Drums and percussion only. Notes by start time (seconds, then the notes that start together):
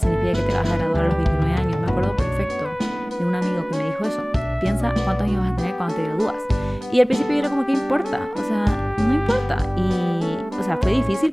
0.03 kick, closed hi-hat
0.33 snare
0.49 snare
0.64 snare
0.79 high tom
0.95 high tom
1.11 mid tom
1.26 kick, mid tom
1.42 mid tom
1.57 mid tom
1.73 floor tom
1.88 floor tom
2.03 floor tom
2.18 kick, closed hi-hat
2.50 closed hi-hat
2.80 snare, closed hi-hat
3.11 closed hi-hat
3.42 closed hi-hat
3.73 snare, closed hi-hat
4.04 closed hi-hat
4.34 kick, closed hi-hat
4.66 closed hi-hat
4.96 snare, closed hi-hat
5.27 snare, closed hi-hat
5.58 closed hi-hat
5.89 closed hi-hat
6.20 closed hi-hat
6.51 kick, closed hi-hat
6.82 closed hi-hat
7.13 snare, closed hi-hat
7.44 closed hi-hat
7.75 closed hi-hat
8.06 closed hi-hat
8.36 closed hi-hat
8.67 kick, closed hi-hat
8.98 closed hi-hat
9.28 snare, closed hi-hat
9.59 kick, closed hi-hat
9.90 closed hi-hat
10.21 closed hi-hat
10.52 closed hi-hat
10.83 kick, closed hi-hat
11.14 closed hi-hat